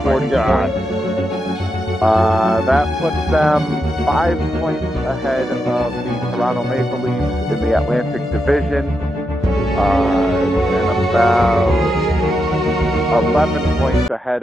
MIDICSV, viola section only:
0, 0, Header, 1, 2, 480
1, 0, Start_track
1, 0, Key_signature, 3, "minor"
1, 0, Tempo, 560748
1, 403, Time_signature, 4, 2, 24, 8
1, 12052, End_track
2, 0, Start_track
2, 0, Title_t, "Viola section"
2, 0, Program_c, 0, 48
2, 42, Note_on_c, 0, 57, 49
2, 43, Note_on_c, 0, 65, 53
2, 90, Note_off_c, 0, 57, 0
2, 91, Note_off_c, 0, 65, 0
2, 162, Note_on_c, 0, 57, 49
2, 162, Note_on_c, 0, 65, 57
2, 210, Note_off_c, 0, 65, 0
2, 211, Note_off_c, 0, 57, 0
2, 287, Note_on_c, 0, 65, 55
2, 288, Note_on_c, 0, 57, 52
2, 334, Note_off_c, 0, 65, 0
2, 335, Note_off_c, 0, 57, 0
2, 395, Note_on_c, 0, 57, 71
2, 395, Note_on_c, 0, 66, 65
2, 444, Note_off_c, 0, 66, 0
2, 445, Note_off_c, 0, 57, 0
2, 640, Note_on_c, 0, 57, 42
2, 642, Note_on_c, 0, 66, 44
2, 688, Note_off_c, 0, 57, 0
2, 690, Note_off_c, 0, 66, 0
2, 763, Note_on_c, 0, 57, 40
2, 765, Note_on_c, 0, 66, 47
2, 811, Note_off_c, 0, 57, 0
2, 813, Note_off_c, 0, 66, 0
2, 883, Note_on_c, 0, 57, 55
2, 883, Note_on_c, 0, 66, 65
2, 931, Note_off_c, 0, 57, 0
2, 931, Note_off_c, 0, 66, 0
2, 1002, Note_on_c, 0, 57, 48
2, 1006, Note_on_c, 0, 66, 50
2, 1050, Note_off_c, 0, 57, 0
2, 1053, Note_off_c, 0, 66, 0
2, 1121, Note_on_c, 0, 66, 35
2, 1125, Note_on_c, 0, 57, 40
2, 1170, Note_off_c, 0, 66, 0
2, 1172, Note_off_c, 0, 57, 0
2, 1243, Note_on_c, 0, 57, 47
2, 1243, Note_on_c, 0, 66, 47
2, 1291, Note_off_c, 0, 57, 0
2, 1291, Note_off_c, 0, 66, 0
2, 1368, Note_on_c, 0, 66, 62
2, 1370, Note_on_c, 0, 57, 56
2, 1415, Note_off_c, 0, 66, 0
2, 1417, Note_off_c, 0, 57, 0
2, 1487, Note_on_c, 0, 57, 38
2, 1489, Note_on_c, 0, 66, 45
2, 1535, Note_off_c, 0, 57, 0
2, 1536, Note_off_c, 0, 66, 0
2, 1604, Note_on_c, 0, 57, 46
2, 1604, Note_on_c, 0, 66, 47
2, 1652, Note_off_c, 0, 57, 0
2, 1652, Note_off_c, 0, 66, 0
2, 1717, Note_on_c, 0, 57, 39
2, 1721, Note_on_c, 0, 66, 50
2, 1766, Note_off_c, 0, 57, 0
2, 1770, Note_off_c, 0, 66, 0
2, 1852, Note_on_c, 0, 66, 56
2, 1854, Note_on_c, 0, 57, 64
2, 1898, Note_off_c, 0, 66, 0
2, 1900, Note_off_c, 0, 57, 0
2, 1964, Note_on_c, 0, 66, 44
2, 1969, Note_on_c, 0, 57, 54
2, 2012, Note_off_c, 0, 66, 0
2, 2016, Note_off_c, 0, 57, 0
2, 2086, Note_on_c, 0, 66, 50
2, 2088, Note_on_c, 0, 57, 49
2, 2133, Note_off_c, 0, 66, 0
2, 2135, Note_off_c, 0, 57, 0
2, 2211, Note_on_c, 0, 57, 43
2, 2211, Note_on_c, 0, 66, 50
2, 2257, Note_off_c, 0, 57, 0
2, 2258, Note_off_c, 0, 66, 0
2, 2319, Note_on_c, 0, 66, 57
2, 2322, Note_on_c, 0, 58, 62
2, 2368, Note_off_c, 0, 66, 0
2, 2371, Note_off_c, 0, 58, 0
2, 2562, Note_on_c, 0, 58, 38
2, 2564, Note_on_c, 0, 66, 43
2, 2610, Note_off_c, 0, 58, 0
2, 2612, Note_off_c, 0, 66, 0
2, 2684, Note_on_c, 0, 58, 45
2, 2685, Note_on_c, 0, 66, 40
2, 2732, Note_off_c, 0, 58, 0
2, 2732, Note_off_c, 0, 66, 0
2, 2803, Note_on_c, 0, 58, 62
2, 2806, Note_on_c, 0, 66, 59
2, 2851, Note_off_c, 0, 58, 0
2, 2854, Note_off_c, 0, 66, 0
2, 2920, Note_on_c, 0, 58, 42
2, 2921, Note_on_c, 0, 66, 40
2, 2969, Note_off_c, 0, 58, 0
2, 2970, Note_off_c, 0, 66, 0
2, 3041, Note_on_c, 0, 66, 35
2, 3042, Note_on_c, 0, 58, 35
2, 3090, Note_off_c, 0, 58, 0
2, 3090, Note_off_c, 0, 66, 0
2, 3164, Note_on_c, 0, 66, 39
2, 3167, Note_on_c, 0, 58, 38
2, 3212, Note_off_c, 0, 66, 0
2, 3214, Note_off_c, 0, 58, 0
2, 3281, Note_on_c, 0, 66, 54
2, 3282, Note_on_c, 0, 58, 55
2, 3329, Note_off_c, 0, 66, 0
2, 3330, Note_off_c, 0, 58, 0
2, 3403, Note_on_c, 0, 66, 47
2, 3404, Note_on_c, 0, 58, 42
2, 3451, Note_off_c, 0, 66, 0
2, 3452, Note_off_c, 0, 58, 0
2, 3520, Note_on_c, 0, 66, 44
2, 3522, Note_on_c, 0, 58, 47
2, 3569, Note_off_c, 0, 66, 0
2, 3570, Note_off_c, 0, 58, 0
2, 3638, Note_on_c, 0, 66, 50
2, 3641, Note_on_c, 0, 58, 39
2, 3687, Note_off_c, 0, 66, 0
2, 3690, Note_off_c, 0, 58, 0
2, 3754, Note_on_c, 0, 66, 59
2, 3755, Note_on_c, 0, 58, 65
2, 3804, Note_off_c, 0, 58, 0
2, 3804, Note_off_c, 0, 66, 0
2, 3876, Note_on_c, 0, 58, 49
2, 3877, Note_on_c, 0, 66, 50
2, 3926, Note_off_c, 0, 58, 0
2, 3926, Note_off_c, 0, 66, 0
2, 3998, Note_on_c, 0, 66, 48
2, 3999, Note_on_c, 0, 58, 43
2, 4047, Note_off_c, 0, 66, 0
2, 4048, Note_off_c, 0, 58, 0
2, 4118, Note_on_c, 0, 66, 43
2, 4120, Note_on_c, 0, 58, 41
2, 4167, Note_off_c, 0, 66, 0
2, 4169, Note_off_c, 0, 58, 0
2, 4230, Note_on_c, 0, 59, 57
2, 4232, Note_on_c, 0, 66, 58
2, 4281, Note_off_c, 0, 59, 0
2, 4282, Note_off_c, 0, 66, 0
2, 4476, Note_on_c, 0, 66, 37
2, 4478, Note_on_c, 0, 59, 32
2, 4526, Note_off_c, 0, 66, 0
2, 4527, Note_off_c, 0, 59, 0
2, 4600, Note_on_c, 0, 66, 38
2, 4602, Note_on_c, 0, 59, 41
2, 4649, Note_off_c, 0, 66, 0
2, 4651, Note_off_c, 0, 59, 0
2, 4709, Note_on_c, 0, 66, 51
2, 4713, Note_on_c, 0, 59, 57
2, 4760, Note_off_c, 0, 66, 0
2, 4763, Note_off_c, 0, 59, 0
2, 4835, Note_on_c, 0, 66, 42
2, 4839, Note_on_c, 0, 59, 39
2, 4885, Note_off_c, 0, 66, 0
2, 4888, Note_off_c, 0, 59, 0
2, 4947, Note_on_c, 0, 59, 33
2, 4947, Note_on_c, 0, 66, 33
2, 4998, Note_off_c, 0, 59, 0
2, 4999, Note_off_c, 0, 66, 0
2, 5074, Note_on_c, 0, 66, 32
2, 5078, Note_on_c, 0, 59, 34
2, 5124, Note_off_c, 0, 66, 0
2, 5127, Note_off_c, 0, 59, 0
2, 5186, Note_on_c, 0, 66, 45
2, 5189, Note_on_c, 0, 59, 60
2, 5238, Note_off_c, 0, 66, 0
2, 5240, Note_off_c, 0, 59, 0
2, 5318, Note_on_c, 0, 66, 39
2, 5322, Note_on_c, 0, 59, 36
2, 5367, Note_off_c, 0, 66, 0
2, 5370, Note_off_c, 0, 59, 0
2, 5431, Note_on_c, 0, 59, 41
2, 5435, Note_on_c, 0, 66, 36
2, 5481, Note_off_c, 0, 59, 0
2, 5485, Note_off_c, 0, 66, 0
2, 5558, Note_on_c, 0, 66, 40
2, 5560, Note_on_c, 0, 59, 31
2, 5607, Note_off_c, 0, 66, 0
2, 5609, Note_off_c, 0, 59, 0
2, 5672, Note_on_c, 0, 59, 43
2, 5675, Note_on_c, 0, 66, 52
2, 5722, Note_off_c, 0, 59, 0
2, 5725, Note_off_c, 0, 66, 0
2, 5791, Note_on_c, 0, 66, 38
2, 5795, Note_on_c, 0, 59, 38
2, 5842, Note_off_c, 0, 66, 0
2, 5844, Note_off_c, 0, 59, 0
2, 5908, Note_on_c, 0, 66, 39
2, 5909, Note_on_c, 0, 59, 35
2, 5959, Note_off_c, 0, 66, 0
2, 5960, Note_off_c, 0, 59, 0
2, 6036, Note_on_c, 0, 66, 34
2, 6037, Note_on_c, 0, 59, 32
2, 6085, Note_off_c, 0, 66, 0
2, 6086, Note_off_c, 0, 59, 0
2, 6157, Note_on_c, 0, 62, 44
2, 6158, Note_on_c, 0, 57, 44
2, 6206, Note_off_c, 0, 62, 0
2, 6207, Note_off_c, 0, 57, 0
2, 6397, Note_on_c, 0, 62, 32
2, 6402, Note_on_c, 0, 57, 34
2, 6446, Note_off_c, 0, 62, 0
2, 6450, Note_off_c, 0, 57, 0
2, 6524, Note_on_c, 0, 57, 30
2, 6528, Note_on_c, 0, 62, 35
2, 6572, Note_off_c, 0, 57, 0
2, 6575, Note_off_c, 0, 62, 0
2, 6647, Note_on_c, 0, 57, 47
2, 6647, Note_on_c, 0, 62, 49
2, 6694, Note_off_c, 0, 57, 0
2, 6695, Note_off_c, 0, 62, 0
2, 6771, Note_on_c, 0, 57, 35
2, 6771, Note_on_c, 0, 62, 31
2, 6818, Note_off_c, 0, 57, 0
2, 6818, Note_off_c, 0, 62, 0
2, 6889, Note_on_c, 0, 57, 27
2, 6890, Note_on_c, 0, 62, 31
2, 6936, Note_off_c, 0, 57, 0
2, 6937, Note_off_c, 0, 62, 0
2, 7007, Note_on_c, 0, 62, 36
2, 7008, Note_on_c, 0, 57, 32
2, 7054, Note_off_c, 0, 62, 0
2, 7055, Note_off_c, 0, 57, 0
2, 7123, Note_on_c, 0, 62, 43
2, 7126, Note_on_c, 0, 57, 44
2, 7171, Note_off_c, 0, 62, 0
2, 7173, Note_off_c, 0, 57, 0
2, 7234, Note_on_c, 0, 57, 30
2, 7234, Note_on_c, 0, 62, 34
2, 7284, Note_off_c, 0, 57, 0
2, 7284, Note_off_c, 0, 62, 0
2, 7358, Note_on_c, 0, 57, 37
2, 7361, Note_on_c, 0, 62, 31
2, 7407, Note_off_c, 0, 57, 0
2, 7409, Note_off_c, 0, 62, 0
2, 7476, Note_on_c, 0, 57, 34
2, 7478, Note_on_c, 0, 62, 31
2, 7525, Note_off_c, 0, 57, 0
2, 7527, Note_off_c, 0, 62, 0
2, 7583, Note_on_c, 0, 57, 49
2, 7586, Note_on_c, 0, 62, 50
2, 7635, Note_off_c, 0, 57, 0
2, 7638, Note_off_c, 0, 62, 0
2, 7706, Note_on_c, 0, 57, 34
2, 7707, Note_on_c, 0, 62, 35
2, 7757, Note_off_c, 0, 57, 0
2, 7758, Note_off_c, 0, 62, 0
2, 7823, Note_on_c, 0, 62, 41
2, 7825, Note_on_c, 0, 57, 37
2, 7875, Note_off_c, 0, 62, 0
2, 7877, Note_off_c, 0, 57, 0
2, 7946, Note_on_c, 0, 57, 33
2, 7948, Note_on_c, 0, 62, 35
2, 7998, Note_off_c, 0, 57, 0
2, 7999, Note_off_c, 0, 62, 0
2, 8066, Note_on_c, 0, 69, 52
2, 8067, Note_on_c, 0, 54, 62
2, 8118, Note_off_c, 0, 54, 0
2, 8179, Note_on_c, 0, 49, 43
2, 8232, Note_off_c, 0, 49, 0
2, 8300, Note_on_c, 0, 49, 33
2, 8353, Note_off_c, 0, 49, 0
2, 8424, Note_on_c, 0, 54, 60
2, 8476, Note_off_c, 0, 54, 0
2, 8542, Note_on_c, 0, 49, 39
2, 8594, Note_off_c, 0, 49, 0
2, 8777, Note_on_c, 0, 54, 46
2, 8830, Note_off_c, 0, 54, 0
2, 8903, Note_on_c, 0, 49, 44
2, 8955, Note_off_c, 0, 49, 0
2, 9019, Note_on_c, 0, 54, 58
2, 9072, Note_off_c, 0, 54, 0
2, 9138, Note_on_c, 0, 49, 40
2, 9191, Note_off_c, 0, 49, 0
2, 9384, Note_on_c, 0, 54, 53
2, 9436, Note_off_c, 0, 54, 0
2, 9502, Note_on_c, 0, 49, 48
2, 9554, Note_off_c, 0, 49, 0
2, 9749, Note_on_c, 0, 54, 65
2, 9800, Note_off_c, 0, 54, 0
2, 9866, Note_on_c, 0, 49, 44
2, 9918, Note_off_c, 0, 49, 0
2, 9961, Note_off_c, 0, 69, 0
2, 9984, Note_on_c, 0, 54, 60
2, 9986, Note_on_c, 0, 70, 55
2, 10036, Note_off_c, 0, 54, 0
2, 10109, Note_on_c, 0, 51, 40
2, 10160, Note_off_c, 0, 51, 0
2, 10231, Note_on_c, 0, 51, 38
2, 10282, Note_off_c, 0, 51, 0
2, 10354, Note_on_c, 0, 54, 60
2, 10404, Note_off_c, 0, 54, 0
2, 10464, Note_on_c, 0, 51, 44
2, 10516, Note_off_c, 0, 51, 0
2, 10696, Note_on_c, 0, 54, 50
2, 10749, Note_off_c, 0, 54, 0
2, 10817, Note_on_c, 0, 51, 43
2, 10870, Note_off_c, 0, 51, 0
2, 10948, Note_on_c, 0, 54, 61
2, 10999, Note_off_c, 0, 54, 0
2, 11063, Note_on_c, 0, 51, 45
2, 11115, Note_off_c, 0, 51, 0
2, 11304, Note_on_c, 0, 54, 55
2, 11356, Note_off_c, 0, 54, 0
2, 11425, Note_on_c, 0, 51, 54
2, 11477, Note_off_c, 0, 51, 0
2, 11671, Note_on_c, 0, 54, 60
2, 11722, Note_off_c, 0, 54, 0
2, 11795, Note_on_c, 0, 51, 53
2, 11844, Note_off_c, 0, 51, 0
2, 11880, Note_off_c, 0, 70, 0
2, 11910, Note_on_c, 0, 71, 59
2, 11911, Note_on_c, 0, 54, 71
2, 11961, Note_off_c, 0, 54, 0
2, 12052, Note_off_c, 0, 71, 0
2, 12052, End_track
0, 0, End_of_file